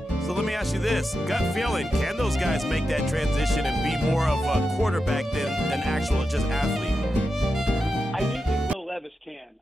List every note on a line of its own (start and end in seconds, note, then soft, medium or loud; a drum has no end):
0.08 0.51 D2 medium
0.08 0.27 D3 medium
0.08 0.27 F3 soft
0.08 0.27 C4 medium
0.08 0.28 D4 medium
0.08 0.28 A4 medium
0.08 0.71 D5 medium
0.35 0.45 D3 medium
0.35 0.46 F3 medium
0.35 0.46 C4 medium
0.35 0.46 D4 medium
0.35 0.46 A4 medium
0.61 1.03 A1 medium
0.61 0.80 D3 medium
0.61 0.80 F3 medium
0.61 0.80 C4 medium
0.61 0.80 D4 medium
0.61 0.80 A4 medium
0.77 1.05 C5 medium
0.88 0.98 D3 medium
0.88 0.98 F3 medium
0.88 0.98 C4 medium
0.88 0.98 D4 medium
0.88 0.98 A4 medium
1.03 1.29 D5 medium
1.12 1.38 G2 medium
1.12 1.32 D3 medium
1.12 1.32 F3 medium
1.12 1.32 A#3 medium
1.12 1.32 D4 medium
1.12 1.33 G4 medium
1.30 1.53 F5 medium
1.39 1.65 F2 medium
1.39 1.49 D3 medium
1.39 1.50 F3 medium
1.39 1.50 A#3 medium
1.39 1.50 D4 medium
1.39 1.50 G4 medium
1.55 1.65 A#3 soft
1.55 1.66 D4 soft
1.55 1.65 G4 medium
1.55 1.80 G5 medium
1.65 1.91 D#2 medium
1.65 1.84 D3 medium
1.65 1.85 F3 medium
1.65 1.84 A#3 medium
1.65 1.85 D4 medium
1.65 1.85 G4 medium
1.82 1.92 F5 medium
1.92 2.06 D2 medium
1.92 2.03 D3 medium
1.92 2.03 F3 medium
1.92 2.03 A#3 medium
1.92 2.03 D4 loud
1.92 2.03 G4 loud
1.92 2.17 D5 medium
2.07 muted upright bass stroke soft
2.18 2.43 C2 medium
2.18 2.37 C3 medium
2.18 2.37 G3 medium
2.18 2.37 C4 medium
2.18 2.38 D#4 medium
2.18 2.38 G4 medium
2.18 2.36 D#5 medium
2.35 2.60 F5 loud
2.44 2.58 A1 medium
2.44 2.55 C3 medium
2.44 2.55 G3 medium
2.44 2.55 C4 medium
2.44 2.55 D#4 medium
2.44 2.56 G4 loud
2.59 2.71 C4 soft
2.59 2.71 D#4 soft
2.59 2.70 G4 medium
2.59 2.85 D#5 medium
2.59 muted upright bass stroke soft
2.70 2.96 G1 medium
2.70 2.89 C3 medium
2.70 2.90 G3 medium
2.70 2.90 C4 medium
2.70 2.90 D#4 medium
2.70 2.90 G4 medium
2.87 3.11 C5 medium
2.97 3.22 F1 medium
2.97 3.07 C3 medium
2.97 3.08 G3 medium
2.97 3.08 C4 medium
2.97 3.08 D#4 medium
2.97 3.08 G4 medium
3.14 3.41 D5 medium
3.23 3.48 G1 medium
3.23 3.41 D3 medium
3.23 3.41 F3 soft
3.23 3.41 A#3 medium
3.23 3.42 D4 medium
3.23 3.42 G4 medium
3.39 3.64 F5 loud
3.49 3.74 A1 medium
3.49 3.59 D3 medium
3.49 3.60 F3 medium
3.49 3.60 A#3 loud
3.49 3.60 D4 medium
3.49 3.60 G4 medium
3.64 3.75 A#3 medium
3.64 3.75 D4 soft
3.64 3.75 G4 soft
3.64 3.92 G5 loud
3.75 4.00 A#1 medium
3.75 3.94 D3 medium
3.75 3.94 F3 medium
3.75 3.94 A#3 medium
3.75 3.94 D4 medium
3.75 3.94 G4 medium
3.91 4.17 F5 loud
4.01 4.26 C2 medium
4.01 4.11 D3 medium
4.01 4.11 F3 medium
4.01 4.12 A#3 medium
4.01 4.12 D4 medium
4.01 4.12 G4 medium
4.18 4.28 F5 medium
4.27 4.53 D2 medium
4.27 4.45 D3 medium
4.27 4.46 A3 medium
4.27 4.46 C4 medium
4.27 4.46 F#4 medium
4.27 4.46 A4 medium
4.27 4.42 A5 medium
4.43 4.67 F#5 loud
4.53 4.79 G2 medium
4.53 4.64 D3 medium
4.53 4.64 A3 medium
4.53 4.64 C4 medium
4.53 4.64 F#4 medium
4.53 4.64 A4 loud
4.69 4.79 C4 soft
4.69 4.79 F#4 medium
4.69 4.79 A4 medium
4.79 5.05 F#2 medium
4.79 4.98 D3 medium
4.79 4.98 A3 medium
4.79 4.98 C4 medium
4.79 4.98 F#4 medium
4.79 4.99 A4 medium
4.95 5.23 C5 medium
5.06 5.31 A2 medium
5.06 5.17 D3 medium
5.06 5.17 A3 medium
5.06 5.17 C4 loud
5.06 5.17 F#4 medium
5.06 5.17 A4 medium
5.21 5.48 D5 loud
5.32 5.56 G2 medium
5.32 5.50 D3 medium
5.32 5.50 F3 medium
5.32 5.51 A#3 medium
5.32 5.51 D4 medium
5.32 5.51 G4 medium
5.47 5.74 F5 loud
5.57 5.83 F2 medium
5.57 5.68 D3 medium
5.57 5.68 F3 medium
5.57 5.69 A#3 loud
5.57 5.69 D4 medium
5.57 5.69 G4 medium
5.72 5.83 A#3 soft
5.72 5.83 D4 soft
5.72 5.84 G4 soft
5.72 5.98 G5 loud
5.84 6.09 D#2 medium
5.84 6.02 D3 medium
5.84 6.02 F3 medium
5.84 6.02 A#3 medium
5.84 6.02 D4 medium
5.84 6.03 G4 medium
5.98 6.10 F5 medium
6.08 6.35 D2 medium
6.08 6.21 D3 medium
6.08 6.21 F3 medium
6.08 6.21 A#3 medium
6.08 6.21 D4 medium
6.08 6.21 G4 loud
6.08 6.37 D5 medium
6.36 6.61 G1 medium
6.36 6.55 D#3 medium
6.36 6.55 G3 medium
6.36 6.55 A#3 medium
6.36 6.55 D#4 medium
6.36 6.55 G4 medium
6.36 6.50 D#5 loud
6.50 6.77 F5 loud
6.62 6.87 A1 medium
6.62 6.73 D#3 medium
6.62 6.73 G3 loud
6.62 6.73 A#3 medium
6.62 6.73 D#4 medium
6.62 6.73 G4 medium
6.76 6.88 A#3 soft
6.76 6.88 D#4 soft
6.76 6.88 G4 medium
6.76 7.04 D#5 loud
6.88 7.13 A#1 medium
6.88 7.07 D#3 medium
6.88 7.07 G3 medium
6.88 7.07 A#3 medium
6.88 7.07 D#4 medium
6.88 7.08 G4 medium
7.03 7.27 C5 medium
7.14 7.39 G1 medium
7.14 7.25 D#3 medium
7.14 7.25 G3 loud
7.14 7.25 A#3 loud
7.14 7.26 D#4 loud
7.14 7.26 G4 loud
7.28 7.53 D5 loud
7.40 7.66 C2 medium
7.40 7.59 C3 medium
7.40 7.59 G3 medium
7.40 7.60 A#3 medium
7.40 7.60 D#4 medium
7.40 7.60 G4 medium
7.54 7.82 F5 loud
7.66 7.92 A1 loud
7.66 7.77 C3 medium
7.66 7.77 G3 medium
7.66 7.77 A#3 medium
7.66 7.78 D#4 medium
7.66 7.78 G4 loud
7.80 7.94 A#3 soft
7.80 7.93 D#4 soft
7.80 7.93 G4 medium
7.80 8.07 G5 loud
7.92 8.18 A#1 medium
7.92 8.12 C3 medium
7.92 8.12 G3 medium
7.92 8.12 A#3 medium
7.92 8.12 D#4 medium
7.92 8.13 G4 medium
8.18 8.33 C2 medium
8.18 8.30 C3 medium
8.18 8.30 G3 medium
8.18 8.30 A#3 medium
8.18 8.30 D#4 medium
8.18 8.31 G4 loud
8.18 8.36 D#5 medium
8.33 8.44 F5 medium
8.33 muted upright bass stroke soft
8.45 8.70 D2 medium
8.45 8.64 D3 medium
8.45 8.64 A3 medium
8.45 8.64 C4 medium
8.45 8.64 F#4 medium
8.45 8.64 A4 medium
8.45 8.73 F#5 medium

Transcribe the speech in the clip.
So let me ask you this: gut feeling, can those guys make that transition and be more of a quarterback than an actual just athlete? I do think Will Levis can.